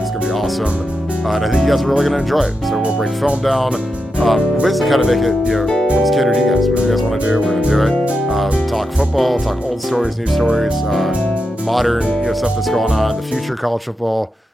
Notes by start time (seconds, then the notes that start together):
Already playing: A1 A2
0.00 F#5, shaker
0.20 G3 C#4 F#4, shaker
0.43 E2 G3 C#4 F#4, shaker
0.65 E2 E3, shaker
0.87 E2, shaker
1.08 G3 C#4 F#4, shaker
1.32 F#5, shaker
1.52 D2 D3 F#3 C#4 E4 E5, shaker
1.75 shaker
1.96 F#3 C#4 E4, shaker
2.18 A1, shaker
2.39 A1 A2, shaker
2.61 A1 F#3 C#4 E4 G5, shaker
2.85 F#5, shaker
3.05 G3 C4 E4, shaker
3.26 A1 A2, shaker
3.50 shaker
3.70 G3 C4 E4, shaker
3.93 E2, shaker
4.14 D2 D3 F#3 C4 D4 D#4 F#4 A4 D5, shaker
4.36 A1 F#3 C4, shaker
4.59 shaker
4.80 B3 D#4 F#4 A4 C5 D#5, shaker
5.02 G1 G3 E4 E5, shaker
5.24 shaker
5.45 G1, shaker
5.67 B3 F#4 A4 B4 D5 F#5, shaker
5.89 D2 D3 G4 B4 D5 G5, shaker
6.12 shaker
6.32 B3 F#4 G4 A4 B4, shaker
6.55 G1, shaker
6.76 G#1 G#2 F#3 B3 D#4, shaker
6.98 C#4 C#5, shaker
7.20 G#1 D#4 G#4 B4 D#5, shaker
7.42 F3 B3 D#4, shaker
7.63 C#2 C#3, shaker
7.86 F4 B4 C#5 F5, shaker
8.08 F3 B3 D#4 G4 G5, shaker
8.29 C#2, shaker
8.51 D#2 D#3 C4 F4 G4, shaker
8.73 shaker
8.95 D#2, shaker
9.17 C4 F4 G4, shaker
9.38 A#1 A#2, shaker
9.61 shaker
9.82 C4 F4 G4, shaker
10.04 A1, shaker
10.26 D2 D3 F#3 C4 E4 D5, shaker
10.48 shaker
10.69 D2 F#5, shaker
10.91 F#3 C4 E4, shaker
11.13 A1 A2 E5, shaker
11.36 shaker
11.58 F#3 C4 E4, shaker
11.79 D2, shaker
12.00 G1 G3 B3 E4 A4 D5, shaker
12.23 shaker
12.44 G1 F#5, shaker
12.66 B3 E4 A4, shaker
12.88 D2 D3 E5, shaker
13.10 shaker
13.31 B3 E4 A4, shaker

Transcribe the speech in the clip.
It's going to be awesome. and I think you guys are really going to enjoy it. So we'll break film down. Um, we'll basically kind of make it, you know, we'll just cater to you guys. Whatever you guys want to do, we're going to do it. talk football, talk old stories, new stories modern, you know, stuff that's going on, the future college football,